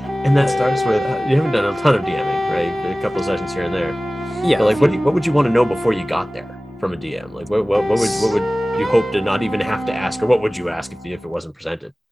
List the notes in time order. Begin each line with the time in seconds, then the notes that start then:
Already playing: C2
0.03 G4
1.45 F4
2.03 G4
2.28 C2
3.15 F4
4.31 G4
4.74 D#4
5.17 F4
6.88 C2
7.74 G4
8.31 A#4
8.73 C5
9.15 C4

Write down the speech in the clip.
and that starts with uh, you haven't done a ton of dming right a couple of sessions here and there Yeah. but like what do you- you, what would you want to know before you got there from a dm like what, what, what would what would you hope to not even have to ask or what would you ask if, if it wasn't presented?